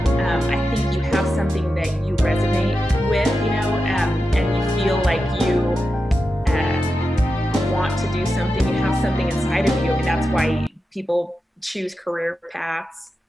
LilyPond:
<<
  \new Staff \with { instrumentName = "String section" } { \time 6/8 \key bes \mixolydian \tempo 4. = 56 << { f'2 r4 | f'8. g'16 bes'8 aes'8. g'16 f'8 | aes'2 r4 | a'8. f'16 g'8 f'4 a'8 |
g'8. f'16 f'8 g'4 r8 | } \\ { <aes des'>2 r4 | c'4. <c' f'>4. | <d' f'>2 r4 | <c' ees'>4. <a c'>4. |
<bes ees'>4. <bes ees'>4. | } >> }
  \new Staff \with { instrumentName = "Grand piano" } { \time 6/8 \key bes \mixolydian <bes des' f' aes' des''>4 r8 <bes ees' f' g' des''>4 r8 | <aes c' ees' f' c''>4 r8 <aes c' ees' f' bes' c''>4 r8 | <aes bes d' f' bes'>4 r8 <aes bes c' d' f' g''>4 r8 | <a c' ees' f' bes' c''>4 r8 <a c' ees' f' d''>4 r8 |
<bes c' ees' g' c''>4 r8 <bes c' d' ees' g' c''>4 r8 | }
  \new Staff \with { instrumentName = "Grand piano" } { \clef bass \time 6/8 \key bes \mixolydian bes,4. ees4. | aes,4. r4. | bes,4. r8 bes''16 g''16 f''8 | r2. |
c4. r4. | }
  \new Staff \with { instrumentName = "Fingered electric bass" } { \clef bass \time 6/8 \key bes \mixolydian bes,,4 des,8 ees,4 g,,8 | aes,,4 c,8 aes,,4 aes,,8 | bes,,4 c,8 bes,,4 g,,8 | f,,4 a,,8 g,,4 bes,,8 |
c,4 d,8 c,4 g,,8 | }
  \new DrumStaff \with { instrumentName = "Drums" } \drummode { \time 6/8 <hh bd>8 hh8 hh8 <hh sn>8 hh8 hh8 | <hh bd>8 hh8 <hh bd>8 <hh sn>8 hh8 hh8 | <hh bd>8 hh8 <hh bd>8 <hh sn>8 hh8 <hh bd>8 | <hh bd>8 hh8 <hh bd>8 <hh sn>8 hh8 hh8 |
<hh bd>8 hh8 hh8 <hh sn>8 hh8 hh8 | }
>>